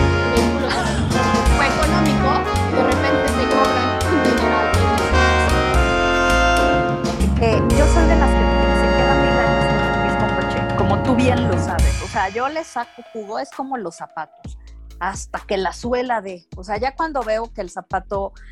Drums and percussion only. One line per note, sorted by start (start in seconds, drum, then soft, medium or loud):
0.36 snare medium
0.36 hi-hat pedal medium
0.36 ride medium
0.85 snare medium
0.97 floor tom medium
1.10 snare medium
1.10 hi-hat pedal medium
1.21 snare medium
1.34 snare loud
1.46 kick medium
1.46 crash medium
1.69 snare medium
1.82 hi-hat pedal medium
1.82 ride medium
2.05 ride medium
2.56 hi-hat pedal medium
2.56 ride medium
2.92 ride medium
3.27 hi-hat pedal medium
3.27 ride medium
3.51 ride medium
3.64 ride medium
4.01 hi-hat pedal medium
4.01 ride medium
4.25 snare medium
4.25 ride medium
4.37 ride medium
4.74 hi-hat pedal medium
4.74 ride medium
4.98 snare soft
4.98 ride medium
5.49 hi-hat pedal medium
5.49 ride medium
5.74 kick medium
5.74 crash medium
6.30 hi-hat pedal medium
6.30 ride medium
6.56 ride medium
6.74 mid tom medium
6.89 mid tom medium
7.04 snare medium
7.20 hi-hat pedal medium
7.20 high tom medium
7.36 floor tom medium
7.53 floor tom medium
7.70 kick loud
7.70 crash loud
8.03 high tom soft
8.13 high tom medium
8.22 high tom soft
8.36 high tom medium
8.51 high tom medium
8.62 high tom medium
8.71 high tom medium
8.83 high tom medium
8.98 mid tom medium
9.11 mid tom medium
9.20 mid tom medium
9.31 mid tom medium
9.46 mid tom medium
9.61 mid tom medium
9.70 mid tom medium
9.79 mid tom medium
9.93 mid tom medium
10.09 mid tom medium
10.20 mid tom medium
10.29 mid tom medium
10.41 mid tom medium
10.57 mid tom medium
10.69 mid tom medium
10.79 floor tom medium
10.90 floor tom medium
11.05 floor tom medium
11.19 floor tom medium
11.28 floor tom loud
11.37 floor tom medium
11.52 floor tom medium
11.79 kick loud
11.79 crash loud